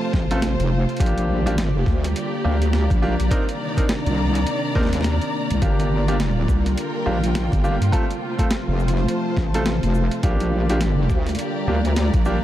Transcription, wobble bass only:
0.14 0.57 A1 loud
0.60 0.86 F1 loud
1.00 1.85 A#1 loud
1.86 2.14 D2 loud
2.45 2.88 D2 loud
2.90 3.17 A#1 loud
3.20 3.29 A#1 loud
4.06 4.45 C2 loud
4.76 5.19 D#2 medium
5.51 5.60 C2 loud
5.62 6.47 G1 loud
6.48 6.75 C2 loud
7.06 7.50 A#1 medium
7.52 7.78 G1 loud
7.81 7.91 G2 loud
8.68 9.06 F1 medium
9.37 9.80 A1 medium
9.83 10.09 F1 loud
10.23 11.08 A#1 loud
11.10 11.37 D2 loud
11.67 12.11 D2 loud
12.13 12.40 A#1 loud

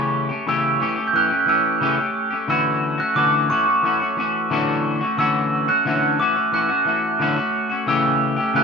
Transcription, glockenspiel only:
0.00 0.49 C#6 medium
0.49 1.10 E6 medium
1.07 1.14 G6 medium
1.16 1.50 F#6 loud
1.49 2.12 E6 medium
2.50 3.01 E6 medium
3.00 3.17 F#6 medium
3.16 3.47 D6 medium
3.50 4.80 C#6 medium
5.19 5.65 E6 medium
5.69 6.16 F#6 medium
6.20 6.51 D6 medium
6.54 7.50 F#6 medium
7.88 8.57 E6 medium
8.56 8.63 F#6 medium

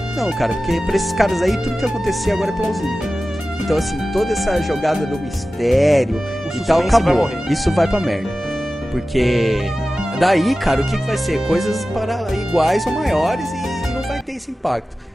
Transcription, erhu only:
0.00 0.33 F5 medium
0.32 0.71 A5 loud
0.70 0.92 A#5 medium
0.90 1.30 A5 medium
1.28 1.47 A#5 medium
1.47 1.88 F5 medium
1.86 2.25 A5 medium
2.24 2.44 A#5 medium
2.42 2.81 A5 medium
2.82 3.02 A#5 medium
3.01 3.41 D5 medium
3.40 3.78 F5 medium
3.77 3.97 G5 medium
3.99 5.68 G5 medium
6.12 6.52 D5 medium
6.51 6.69 F5 medium
6.69 6.91 F5 medium
6.89 7.11 G5 medium
7.09 7.49 F5 medium
7.47 7.87 G5 medium
7.85 8.05 F5 medium
8.04 8.23 D5 medium
8.24 8.97 D5 medium
9.21 9.61 C5 medium
9.60 9.99 D#5 medium
9.97 10.19 F5 medium
10.18 10.58 D#5 medium
10.56 10.95 F5 medium
10.94 11.16 D#5 medium
11.15 11.33 C5 medium
11.33 12.06 C5 loud
12.32 12.71 F5 medium
12.69 13.11 A5 loud
13.09 13.30 A#5 medium
13.28 13.67 A5 medium
13.66 13.86 A#5 medium
13.85 14.06 F5 medium
14.04 14.21 G5 medium

